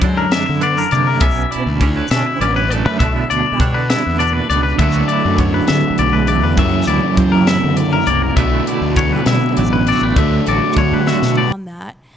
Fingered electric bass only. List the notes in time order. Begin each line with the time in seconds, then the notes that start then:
0.01 F#3
0.49 D3
0.92 C3
1.22 B1
1.66 D2
2.11 B2
2.40 A1
2.86 F#2
3.00 B1
3.31 D2
3.60 B2
4.06 E2
4.50 C#2
4.79 D2
5.25 F#2
5.70 D3
5.99 B1
6.44 E2
6.58 F#2
6.87 D2
7.18 F#3
7.64 D3
8.07 C2
8.37 B1
8.81 D2
9.26 B2
9.58 A1
10.02 A1
10.16 D2
10.48 A1
10.76 D3
11.22 B2